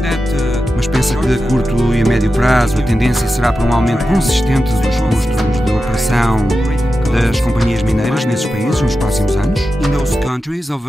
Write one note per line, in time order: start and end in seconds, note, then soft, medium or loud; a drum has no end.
0.00 0.63 G1 medium
0.00 4.25 D3 medium
0.00 1.18 G3 medium
0.00 4.24 G3 medium
0.00 1.19 E4 medium
0.00 2.04 E4 medium
0.00 0.11 G4 medium
0.00 1.75 A4 loud
0.00 1.21 D5 medium
0.00 1.20 F#5 medium
0.11 0.67 G4 medium
0.11 0.95 B4 loud
0.11 high bongo medium
0.11 shaker medium
0.26 closed hi-hat soft
0.26 shaker soft
0.39 1.22 B4 loud
0.39 closed hi-hat medium
0.39 shaker soft
0.54 closed hi-hat soft
0.54 high bongo soft
0.67 1.34 G1 medium
0.67 0.95 G4 medium
0.67 kick medium
0.67 shaker medium
0.82 shaker soft
0.95 1.50 G4 medium
0.95 1.23 A4 loud
0.95 clap medium
0.95 closed hi-hat medium
0.95 shaker soft
1.10 closed hi-hat soft
1.10 high bongo medium
1.20 2.02 G3 medium
1.20 2.02 E4 medium
1.20 1.75 G4 loud
1.20 2.06 B4 loud
1.20 2.04 F#5 medium
1.20 kick medium
1.20 shaker medium
1.25 2.04 D5 medium
1.38 2.02 D1 medium
1.38 shaker soft
1.50 1.78 G4 medium
1.50 closed hi-hat medium
1.50 high bongo soft
1.50 shaker soft
1.65 closed hi-hat soft
1.78 2.06 F#4 medium
1.78 2.33 G4 medium
1.78 shaker medium
1.93 shaker soft
2.03 2.86 G1 loud
2.03 3.40 G3 medium
2.03 3.41 E4 medium
2.03 2.14 G4 loud
2.03 2.89 B4 loud
2.03 8.69 F#5 medium
2.03 3.42 F#5 medium
2.03 closed hi-hat medium
2.03 high bongo medium
2.03 shaker soft
2.09 3.43 D5 medium
2.21 closed hi-hat soft
2.33 2.61 G4 medium
2.33 3.97 G4 medium
2.33 shaker medium
2.48 closed hi-hat soft
2.48 high bongo soft
2.48 shaker soft
2.61 3.16 G4 medium
2.61 closed hi-hat medium
2.61 shaker soft
2.76 closed hi-hat soft
2.89 3.74 G1 medium
2.89 4.94 B4 medium
2.89 kick loud
2.89 shaker medium
3.04 high bongo medium
3.04 shaker soft
3.16 3.59 G4 medium
3.16 kick medium
3.16 clap medium
3.16 closed hi-hat medium
3.16 shaker soft
3.31 closed hi-hat soft
3.44 5.17 E5 loud
3.44 kick loud
3.44 high bongo medium
3.44 shaker medium
3.57 4.24 G3 medium
3.57 4.25 E4 medium
3.57 4.34 G4 loud
3.57 4.25 F#5 medium
3.57 shaker soft
3.63 4.26 D5 medium
3.72 3.85 B1 medium
3.72 4.94 D6 medium
3.72 closed hi-hat medium
3.72 shaker soft
3.87 closed hi-hat soft
4.00 4.13 D1 loud
4.00 5.35 B5 medium
4.00 high bongo medium
4.00 shaker medium
4.15 4.26 D1 medium
4.15 closed hi-hat soft
4.15 shaker soft
4.25 5.08 A1 medium
4.25 8.69 C3 medium
4.25 5.63 A3 medium
4.25 8.69 A3 medium
4.25 5.63 F#4 medium
4.25 4.55 F#4 medium
4.25 4.84 A4 loud
4.25 5.64 B4 medium
4.25 kick loud
4.25 closed hi-hat medium
4.25 shaker soft
4.31 5.65 C4 medium
4.43 closed hi-hat soft
4.56 5.11 F#4 medium
4.56 high bongo medium
4.56 shaker medium
4.71 closed hi-hat soft
4.71 shaker soft
4.83 5.66 A4 loud
4.83 5.12 C5 loud
4.83 closed hi-hat medium
4.83 shaker soft
4.98 closed hi-hat soft
5.11 5.78 A1 medium
5.11 5.38 F#4 medium
5.11 5.67 B4 loud
5.11 kick loud
5.11 high bongo medium
5.11 shaker medium
5.27 shaker soft
5.38 5.94 F#4 medium
5.38 clap medium
5.38 closed hi-hat medium
5.38 shaker soft
5.54 closed hi-hat soft
5.54 high bongo medium
5.64 6.46 A3 medium
5.64 6.47 F#4 medium
5.64 6.49 A4 medium
5.64 6.48 A4 medium
5.64 6.50 C5 loud
5.64 kick medium
5.64 shaker medium
5.69 6.48 C5 medium
5.82 6.47 E1 medium
5.82 shaker soft
5.94 6.22 F#4 medium
5.94 closed hi-hat medium
5.94 shaker soft
6.10 closed hi-hat soft
6.10 high bongo medium
6.22 6.77 F#4 medium
6.22 shaker medium
6.38 shaker soft
6.47 7.30 A1 loud
6.47 7.85 A3 medium
6.47 7.86 F#4 medium
6.47 7.33 A4 loud
6.47 7.86 A4 medium
6.47 7.34 B4 loud
6.47 closed hi-hat medium
6.47 high bongo medium
6.47 shaker soft
6.53 7.87 C4 medium
6.65 closed hi-hat soft
6.78 7.05 F#4 medium
6.78 shaker medium
6.93 closed hi-hat soft
6.93 shaker soft
7.05 7.61 F#4 medium
7.05 closed hi-hat medium
7.05 high bongo medium
7.05 shaker soft
7.21 closed hi-hat soft
7.33 8.00 A1 medium
7.33 8.17 A4 medium
7.33 8.44 C5 loud
7.33 kick loud
7.33 shaker medium
7.49 high bongo medium
7.49 shaker soft
7.61 7.89 F#4 medium
7.61 kick medium
7.61 clap medium
7.61 closed hi-hat medium
7.61 shaker soft
7.76 closed hi-hat soft
7.87 8.68 A3 medium
7.87 8.69 F#4 medium
7.87 8.45 F#4 medium
7.87 8.70 A4 medium
7.87 kick loud
7.87 shaker medium
7.92 8.71 C5 medium
8.04 high bongo medium
8.04 shaker soft
8.17 10.27 A4 loud
8.17 closed hi-hat medium
8.17 shaker soft
8.32 closed hi-hat soft
8.45 8.78 F#4 medium
8.45 8.73 B4 medium
8.45 high bongo medium
8.45 shaker medium
8.61 shaker soft
8.70 9.52 G1 loud
8.70 10.27 D3 medium
8.70 10.07 G3 medium
8.70 10.27 G3 medium
8.70 10.08 E4 medium
8.70 10.27 E4 medium
8.70 9.28 G4 medium
8.70 9.30 A4 loud
8.70 10.09 F#5 medium
8.70 kick loud
8.70 closed hi-hat medium
8.70 shaker soft
8.75 10.10 D5 loud
8.88 closed hi-hat soft
9.01 9.84 B4 loud
9.01 high bongo medium
9.01 shaker medium
9.16 closed hi-hat soft
9.16 shaker soft
9.28 9.36 G4 medium
9.28 9.56 G4 medium
9.28 closed hi-hat medium
9.28 shaker soft
9.43 closed hi-hat soft
9.43 high bongo medium
9.56 10.22 G1 medium
9.56 10.11 G4 medium
9.56 10.12 B4 loud
9.56 kick loud
9.56 shaker medium
9.72 shaker soft
9.84 10.27 B4 loud
9.84 clap medium
9.84 closed hi-hat medium
9.84 shaker soft
9.99 closed hi-hat soft
9.99 high bongo medium
10.08 10.27 G3 medium
10.08 10.27 E4 medium
10.08 10.27 G4 medium
10.08 10.27 A4 medium
10.08 10.27 F#5 medium
10.08 kick medium
10.08 shaker medium
10.14 10.27 D5 medium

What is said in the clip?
that, uh, Mas pensa que a curto e a médio prazo a tendência será para um aumento consistente dos custos de operação das companhias mineiras nesses países nos próximos anos?